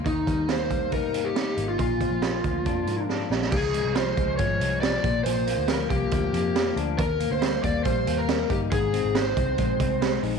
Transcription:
<<
  \new Staff \with { instrumentName = "Lead electric guitar" } { \time 4/4 \key ees \major \tempo 4 = 139 ees'4 c''4 bes'8. g'4 f'16 | f'2. r4 | aes'4 c''4 des''4 d''4 | c''4 bes'8 g'2 r8 |
bes'8. c''8. d''8 c''8. bes'8. g'8 | aes'4 c''2~ c''8 r8 | }
  \new Staff \with { instrumentName = "Clean electric guitar" } { \clef bass \time 4/4 \key ees \major ees8 g8 bes8 g8 ees'8 bes8 ees'8 bes8 | bes,8 f8 bes8 f8 d'8 bes8 d'8 bes8 | r8 aes8 f8 aes8 f8 aes8 f8 bes,8 | bes,8 bes8 f8 bes8 f8 bes8 f8 d'8 |
r8 bes8 g8 bes8 g8 bes8 g8 ees'8 | aes,8 c'8 aes8 c'8 aes8 c'8 aes8 ees'8 | }
  \new Staff \with { instrumentName = "Picked electric bass" } { \clef bass \time 4/4 \key ees \major ees,8 ees,2. aes,,8 | bes,,8. bes,,8. d,8 f,8 aes,4 bes,,8 | des,8. c,8. des,8 aes,,8 c,4 bes,,8 | bes,,8. d,8. c,8 d,8 f,4 d,8 |
ees,8. d,8. ees,8 bes,,8 ees,4 g,,8 | aes,,8. aes,,8. c,8 bes,,8 c,4 bes,,8 | }
  \new DrumStaff \with { instrumentName = "Drums" } \drummode { \time 4/4 <hh bd>8 <hh bd>8 <hh sn>8 <hh bd>8 <hh bd>8 hh8 <hh sn>8 hh8 | <hh bd>8 <hh bd>8 <hh sn>8 <hh bd>8 <hh bd>8 hh8 sn8 sn16 sn16 | <cymc bd>8 hh8 <hh sn>8 <hh bd>8 <hh bd>8 hh8 <hh sn>8 <hh bd>8 | hh8 hh8 <hh sn>8 <hh bd>8 <hh bd>8 hh8 <hh sn>8 hh8 |
<hh bd>8 hh8 <hh sn>8 <hh bd>8 <hh bd>8 hh8 <hh sn>8 <hh bd>8 | <hh bd>8 hh8 <hh sn>8 <hh bd>8 <hh bd>8 <hh bd>8 <hh sn>8 hho8 | }
>>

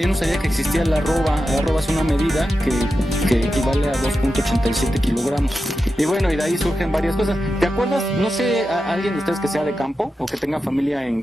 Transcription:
<<
  \new Staff \with { instrumentName = "Ambient pad" } { \time 4/4 \key g \phrygian \tempo 4 = 146 <g g'>1~ | <g g'>1~ | <g g'>1~ | <g g'>1 |
<g g'>1~ | <g g'>1 | }
  \new Staff \with { instrumentName = "Analog synth lead" } { \clef bass \time 4/4 \key g \phrygian f'16 g16 g16 d'16 g16 g16 d'16 g16 g16 g16 c'4~ c'16 r16 | g'16 g16 g16 f'16 g16 g16 d'16 g16 g16 g16 d'4~ d'16 r16 | ees'16 aes16 aes16 ees'16 aes16 aes16 c'16 aes16 aes16 aes16 bes4~ bes16 r16 | r1 |
g1~ | g1 | }
  \new Staff \with { instrumentName = "Synth arpeggio sound" } { \clef bass \time 4/4 \key g \phrygian g16 bes16 r16 g16 bes16 r16 g16 bes16 r16 g16 bes16 r16 g16 bes16 r16 g16 | bes16 r16 g16 bes16 r16 g16 bes16 r16 g16 bes16 r16 g16 bes16 r16 g16 bes16 | r16 aes16 c'16 r16 aes16 c'16 r16 aes16 c'16 r16 aes16 c'16 r16 aes16 c'16 r16 | r1 |
g8 r2. r8 | r1 | }
  \new Staff \with { instrumentName = "Analog synth bass" } { \clef bass \time 4/4 \key g \phrygian r16 g,,16 g,,16 g,,16 r16 g,,16 g,,16 g,,16 r16 g,,16 g,,16 g,,16 r16 g,,16 g,,16 g,,16 | r16 g,,16 g,,16 g,,16 r16 g,,16 g,,16 g,,16 r16 g,,16 g,,16 g,,16 r16 g,,16 g,,16 g,,16 | r16 aes,,16 aes,,16 aes,,16 r16 aes,,16 aes,,16 aes,,16 r16 aes,,16 aes,,16 aes,,16 r16 aes,,16 aes,,16 aes,,16 | r1 |
g,,2. r4 | r1 | }
  \new DrumStaff \with { instrumentName = "Drums" } \drummode { \time 4/4 <hh bd>16 hh16 hho16 hh16 <hh bd>16 hh16 hho16 hh16 <hh bd>16 hh16 hho16 hh16 <hh bd>16 hh16 hho16 hh16 | <hh bd>16 hh16 hho16 hh16 <hh bd>16 hh16 hho16 hh16 <hh bd>16 hh16 hho16 hh16 <hh bd>16 hh16 hho16 hh16 | <hh bd>16 hh16 hho16 hh16 <hh bd>16 hh16 hho16 hh16 <hh bd>16 hh16 hho16 hh16 <hh bd>16 hh16 hho16 hh16 | <hh bd>16 hh16 hho16 hh16 <hh bd>16 hh16 hho16 hh16 <hh bd>16 hh16 hho16 hh16 <hh bd>16 hh16 hho16 hh16 |
sn4 r4 r4 r4 | r4 r4 r4 r4 | }
>>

